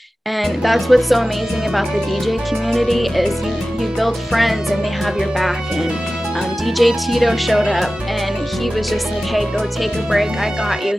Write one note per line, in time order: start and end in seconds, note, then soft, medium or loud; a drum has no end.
0.44 0.93 E2 medium
0.44 0.61 B2 medium
0.44 0.61 E3 medium
0.44 0.62 G#3 medium
0.44 0.61 B3 medium
0.44 0.60 E4 medium
0.44 0.65 B4 medium
0.44 high bongo medium
0.44 high conga soft
0.44 long guiro medium
0.44 claves medium
0.44 maracas medium
0.61 0.97 E3 medium
0.61 0.97 G#3 medium
0.61 0.96 B3 medium
0.61 0.95 E4 medium
0.61 0.96 G#4 medium
0.61 0.82 D#5 medium
0.61 high bongo soft
0.61 high conga soft
0.79 1.00 C#5 medium
0.79 high bongo medium
0.79 high conga medium
0.79 short guiro medium
0.79 claves medium
0.79 maracas medium
0.96 1.45 B1 medium
0.96 1.14 G#3 soft
0.96 1.14 B3 soft
0.96 1.13 E4 soft
0.96 1.14 E4 medium
0.96 1.33 B4 medium
0.96 high conga soft
0.96 short guiro medium
0.96 maracas soft
1.14 1.32 G#4 medium
1.14 muted nylon-string guitar stroke medium
1.14 high bongo medium
1.14 high conga soft
1.14 long guiro medium
1.14 maracas medium
1.32 1.49 G#3 soft
1.32 1.49 B3 soft
1.32 1.49 E4 soft
1.32 1.66 E4 medium
1.32 1.82 D#5 medium
1.32 high bongo soft
1.32 high conga soft
1.32 maracas medium
1.49 2.32 D2 medium
1.49 1.66 B2 medium
1.49 1.67 E3 medium
1.49 1.67 G#3 medium
1.49 1.67 B3 medium
1.49 1.66 E4 medium
1.49 high bongo soft
1.49 low bongo medium
1.49 high conga medium
1.49 short guiro medium
1.49 claves medium
1.49 maracas medium
1.67 1.85 G#3 soft
1.67 1.85 B3 soft
1.67 1.84 E4 soft
1.67 1.84 F#4 medium
1.67 high bongo soft
1.67 high conga medium
1.67 short guiro medium
1.67 maracas soft
1.84 2.02 D3 medium
1.84 2.02 A3 medium
1.84 2.02 C4 medium
1.84 2.19 D4 medium
1.84 2.02 F#4 medium
1.84 2.05 D5 medium
1.84 high bongo medium
1.84 high conga soft
1.84 long guiro medium
1.84 maracas medium
2.02 2.38 A3 soft
2.02 2.38 C4 medium
2.02 2.37 F#4 medium
2.02 2.37 C5 medium
2.02 high bongo soft
2.02 high conga soft
2.02 claves medium
2.02 maracas medium
2.20 2.37 F#4 medium
2.20 high bongo medium
2.20 high conga medium
2.20 short guiro medium
2.20 maracas medium
2.37 2.86 A1 medium
2.37 2.55 A3 soft
2.37 2.56 C4 soft
2.37 2.72 D4 medium
2.37 2.55 F#4 medium
2.37 3.04 D5 medium
2.37 high conga soft
2.37 short guiro medium
2.37 maracas soft
2.55 muted nylon-string guitar stroke medium
2.55 high bongo medium
2.55 high conga soft
2.55 long guiro medium
2.55 maracas medium
2.73 2.91 A3 soft
2.73 2.90 C4 soft
2.73 3.07 F#4 medium
2.73 2.90 F#4 soft
2.73 high bongo soft
2.73 high conga soft
2.73 claves medium
2.73 maracas medium
2.90 3.72 E1 medium
2.90 3.08 D3 medium
2.90 3.08 A3 medium
2.90 3.08 C4 medium
2.90 3.08 F#4 medium
2.90 high bongo soft
2.90 low bongo medium
2.90 high conga medium
2.90 short guiro medium
2.90 maracas medium
3.08 3.26 A3 soft
3.08 3.26 C4 soft
3.08 3.42 E4 medium
3.08 3.26 F#4 soft
3.08 high bongo soft
3.08 high conga medium
3.08 short guiro medium
3.08 maracas soft
3.25 3.43 B2 medium
3.25 3.43 E3 medium
3.25 3.43 G#3 medium
3.25 3.43 B3 medium
3.25 3.42 E4 medium
3.25 3.45 B4 medium
3.25 high bongo medium
3.25 high conga soft
3.25 long guiro medium
3.25 claves medium
3.25 maracas medium
3.43 3.78 E3 medium
3.43 3.78 G#3 medium
3.43 3.78 B3 medium
3.43 3.78 E4 medium
3.43 3.77 G#4 medium
3.43 3.63 D#5 medium
3.43 high bongo soft
3.43 high conga soft
3.60 3.78 C#5 medium
3.60 high bongo medium
3.60 high conga medium
3.60 short guiro medium
3.60 claves medium
3.60 maracas medium
3.78 4.27 B1 medium
3.78 3.97 G#3 soft
3.78 3.96 B3 soft
3.78 3.95 E4 medium
3.78 3.96 E4 soft
3.78 4.17 B4 medium
3.78 high conga soft
3.78 short guiro medium
3.78 maracas soft
3.95 4.13 G#4 medium
3.95 muted nylon-string guitar stroke medium
3.95 high bongo medium
3.95 high conga soft
3.95 long guiro medium
3.95 maracas medium
4.13 4.31 G#3 soft
4.13 4.31 B3 soft
4.13 4.48 E4 medium
4.13 4.31 E4 soft
4.13 4.68 D#5 medium
4.13 high bongo soft
4.13 high conga soft
4.13 maracas medium
4.30 5.13 D2 medium
4.30 4.48 B2 medium
4.30 4.48 E3 medium
4.30 4.49 G#3 medium
4.30 4.49 B3 medium
4.30 4.48 E4 medium
4.30 high bongo soft
4.30 low bongo medium
4.30 high conga medium
4.30 short guiro medium
4.30 claves medium
4.30 maracas medium
4.47 4.67 G#3 soft
4.47 4.66 B3 soft
4.47 4.66 E4 soft
4.47 4.66 F#4 medium
4.47 high bongo soft
4.47 high conga medium
4.47 short guiro medium
4.47 maracas soft
4.66 4.83 D3 medium
4.66 4.84 A3 medium
4.66 4.84 C4 medium
4.66 5.00 D4 medium
4.66 4.83 F#4 medium
4.66 4.87 D5 medium
4.66 high bongo medium
4.66 high conga soft
4.66 long guiro medium
4.66 maracas medium
4.84 5.19 A3 soft
4.84 5.19 C4 medium
4.84 5.18 F#4 medium
4.84 5.21 C5 medium
4.84 high bongo soft
4.84 high conga soft
4.84 claves medium
5.01 5.19 F#4 medium
5.01 high bongo medium
5.01 high conga medium
5.01 short guiro medium
5.01 maracas medium
5.18 5.67 D2 medium
5.18 5.37 A3 soft
5.18 5.36 C4 soft
5.18 5.53 D4 medium
5.18 5.36 F#4 soft
5.18 5.56 D5 medium
5.18 high conga soft
5.18 short guiro medium
5.18 maracas soft
5.36 muted nylon-string guitar stroke medium
5.36 high bongo medium
5.36 high conga soft
5.36 long guiro medium
5.36 maracas medium
5.54 5.71 A3 soft
5.54 5.72 C4 soft
5.54 5.89 F#4 medium
5.54 5.72 F#4 soft
5.54 5.91 F#5 loud
5.54 high bongo soft
5.54 high conga soft
5.54 claves medium
5.71 6.53 E2 medium
5.71 5.89 D3 medium
5.71 5.89 A3 medium
5.71 5.90 C4 medium
5.71 5.90 F#4 medium
5.71 high bongo soft
5.71 low bongo medium
5.71 high conga medium
5.71 short guiro medium
5.71 maracas medium
5.89 6.07 A3 soft
5.89 6.07 C4 soft
5.89 6.24 E4 medium
5.89 6.07 F#4 medium
5.89 6.26 E5 loud
5.89 high bongo soft
5.89 high conga medium
5.89 short guiro medium
5.89 maracas soft
6.07 6.24 B2 medium
6.07 6.24 E3 medium
6.07 6.25 G#3 medium
6.07 6.24 B3 medium
6.07 6.23 E4 medium
6.07 high bongo medium
6.07 high conga soft
6.07 long guiro medium
6.07 claves medium
6.07 maracas medium
6.24 6.60 E3 medium
6.24 6.60 G#3 medium
6.24 6.59 B3 medium
6.24 6.58 E4 medium
6.24 6.58 G#4 medium
6.24 6.61 G#5 loud
6.24 high bongo soft
6.24 high conga soft
6.24 maracas medium
6.41 high bongo medium
6.41 high conga medium
6.41 short guiro medium
6.41 claves medium
6.41 maracas medium
6.59 7.08 E2 medium
6.59 6.76 G#3 soft
6.59 6.77 B3 soft
6.59 6.76 E4 soft
6.59 6.77 E4 medium
6.59 6.76 A5 medium
6.59 high conga soft
6.59 short guiro medium
6.59 maracas soft
6.76 6.94 G#4 medium
6.76 6.96 B5 loud
6.76 muted nylon-string guitar stroke medium
6.76 high bongo medium
6.76 high conga soft
6.76 long guiro medium
6.76 maracas medium
6.94 7.12 G#3 soft
6.94 7.12 B3 soft
6.94 7.11 E4 soft
6.94 7.29 E4 medium
6.94 7.31 G#5 loud
6.94 high bongo soft
6.94 high conga soft
7.12 7.94 D2 medium
7.12 7.29 B2 medium
7.12 7.29 E3 medium
7.12 7.29 G#3 medium
7.12 7.30 B3 medium
7.12 7.29 E4 medium
7.12 high bongo soft
7.12 low bongo medium
7.12 high conga medium
7.12 short guiro medium
7.12 claves medium
7.12 maracas medium
7.29 7.47 G#3 soft
7.29 7.47 B3 soft
7.29 7.47 E4 soft
7.29 7.47 F#4 medium
7.29 7.67 F#5 loud
7.29 high bongo soft
7.29 high conga medium
7.29 short guiro medium
7.29 maracas soft
7.47 7.64 D3 medium
7.47 7.64 A3 medium
7.47 7.64 C4 medium
7.47 7.82 D4 medium
7.47 7.63 F#4 medium
7.47 high bongo medium
7.47 high conga soft
7.47 long guiro medium
7.47 maracas medium
7.64 8.00 A3 medium
7.64 8.00 C4 medium
7.64 7.98 F#4 medium
7.64 8.02 E5 medium
7.64 high bongo soft
7.64 high conga soft
7.64 claves medium
7.82 8.00 F#4 medium
7.82 high bongo medium
7.82 high conga medium
7.82 short guiro medium
7.82 maracas medium
7.99 8.48 A1 medium
7.99 8.16 A3 soft
7.99 8.17 C4 soft
7.99 8.34 D4 medium
7.99 8.17 F#4 soft
7.99 8.71 D5 medium
7.99 high conga soft
7.99 short guiro medium
7.99 maracas soft
8.17 muted nylon-string guitar stroke medium
8.17 high bongo medium
8.17 high conga soft
8.17 long guiro medium
8.17 maracas medium
8.34 8.51 A3 soft
8.34 8.52 C4 soft
8.34 8.52 F#4 soft
8.34 8.70 F#4 medium
8.34 high bongo soft
8.34 high conga soft
8.34 claves medium
8.52 9.34 E1 medium
8.52 8.69 D3 medium
8.52 8.70 A3 medium
8.52 8.70 C4 medium
8.52 8.69 F#4 medium
8.52 high bongo soft
8.52 low bongo medium
8.52 high conga medium
8.52 short guiro medium
8.52 maracas medium
8.70 8.88 A3 soft
8.70 8.87 C4 soft
8.70 9.04 E4 medium
8.70 8.87 F#4 soft
8.70 high bongo soft
8.70 short guiro medium
8.70 maracas soft
8.87 9.04 B2 medium
8.87 9.05 E3 medium
8.87 9.05 G#3 medium
8.87 9.04 B3 medium
8.87 9.04 E4 medium
8.87 9.06 B4 medium
8.87 high bongo medium
8.87 high conga soft
8.87 long guiro medium
8.87 claves medium
8.87 maracas medium
9.05 9.40 E3 medium
9.05 9.40 G#3 medium
9.05 9.40 B3 medium
9.05 9.39 E4 medium
9.05 9.39 G#4 medium
9.05 9.25 D#5 medium
9.05 high bongo soft
9.05 high conga soft
9.22 9.60 C#5 medium
9.22 high bongo medium
9.22 high conga medium
9.22 short guiro medium
9.22 claves medium
9.22 maracas medium
9.39 9.89 B1 medium
9.39 9.57 G#3 soft
9.39 9.57 B3 soft
9.39 9.57 E4 soft
9.39 9.58 E4 medium
9.39 high conga soft
9.39 short guiro medium
9.39 maracas soft
9.57 9.76 G#4 medium
9.57 9.78 B4 medium
9.57 muted nylon-string guitar stroke medium
9.57 high bongo medium
9.57 high conga soft
9.57 long guiro medium
9.57 maracas medium
9.76 9.92 G#3 soft
9.76 9.93 B3 soft
9.76 9.93 E4 soft
9.76 10.10 E4 medium
9.76 9.95 D#5 medium
9.76 high bongo soft
9.76 high conga soft
9.92 10.75 D2 medium
9.92 10.10 B2 medium
9.92 10.10 E3 medium
9.92 10.10 G#3 medium
9.92 10.10 B3 medium
9.92 10.09 E4 medium
9.92 10.13 E5 medium
9.92 high bongo soft
9.92 low bongo medium
9.92 high conga medium
9.92 short guiro medium
9.92 claves medium
9.92 maracas medium
10.10 10.28 G#3 soft
10.10 10.28 B3 soft
10.10 10.27 E4 soft
10.10 10.28 F#4 medium
10.10 10.93 F#5 loud
10.10 high bongo soft
10.10 high conga medium
10.10 short guiro medium
10.10 maracas soft
10.28 10.45 D3 medium
10.28 10.45 A3 medium
10.28 10.45 C4 medium
10.28 10.63 D4 medium
10.28 10.44 F#4 medium
10.45 10.81 A3 medium
10.45 10.81 C4 medium
10.45 10.80 F#4 medium
10.64 10.81 F#4 medium
10.81 10.93 A3 soft
10.81 10.93 C4 soft
10.81 10.93 D4 medium
10.81 10.93 F#4 soft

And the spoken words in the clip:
and that's what's so amazing about the dj community is you you build friends and they have your back. And um, dj tito showed up and he was just like hey go take a break. I got you.